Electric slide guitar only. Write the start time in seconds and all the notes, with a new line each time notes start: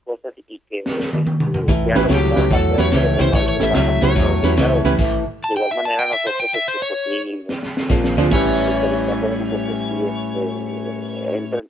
2.14 G4
2.54 A4
2.80 C#5
3.22 C5
3.35 C#5
3.49 C#5
3.63 E5
3.76 E5
4.03 C#5
5.44 A5
5.57 G5
5.71 E5
5.85 A5
5.99 G5
6.13 E5
6.27 C5
6.40 G5
6.54 E5
6.68 C5
6.82 C#5
8.33 C#5